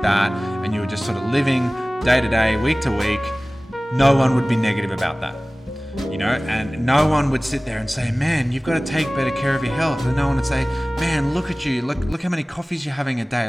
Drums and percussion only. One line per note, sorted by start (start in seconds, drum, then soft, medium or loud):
0.03 brush sweep soft
1.01 brush sweep soft
1.01 snare soft
1.01 hi-hat pedal soft
2.01 brush sweep soft
2.01 snare soft
3.00 brush sweep soft
3.00 snare soft
3.00 hi-hat pedal soft
3.99 brush sweep soft
4.98 brush sweep soft
4.98 snare soft
4.98 hi-hat pedal soft
5.97 brush sweep soft
5.97 snare soft
6.98 brush sweep soft
6.98 snare soft
6.98 hi-hat pedal soft
7.98 brush sweep soft
8.98 brush sweep soft
8.98 snare soft
8.98 hi-hat pedal soft
9.98 brush sweep soft
9.98 snare soft
10.97 brush sweep soft
10.97 snare soft
10.97 hi-hat pedal soft
11.97 brush sweep soft